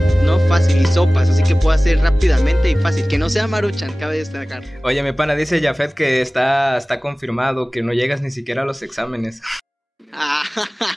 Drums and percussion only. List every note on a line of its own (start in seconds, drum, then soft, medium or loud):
0.09 kick loud
0.09 shaker soft
0.69 shaker medium
0.85 cross-stick medium
0.85 shaker soft
1.45 shaker medium
1.61 shaker soft
2.21 shaker medium
2.37 shaker soft
2.97 shaker medium
3.13 kick loud
3.13 shaker soft
3.73 shaker medium
3.89 cross-stick medium
3.89 shaker soft
4.49 shaker medium
4.65 shaker soft
5.25 shaker medium
5.40 shaker soft
6.00 low conga medium
6.00 shaker medium
6.16 kick loud
6.16 shaker soft
6.76 shaker medium
6.92 cross-stick medium
6.92 shaker soft
7.52 shaker medium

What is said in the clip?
No fácil y sopas, así que puedo hacer rápidamente y fácil. Que no sea maruchan, cabe destacar. Oye, mi pana, dice Jafet que está, está confirmado, que no llegas ni siquiera a los exámenes. Ah,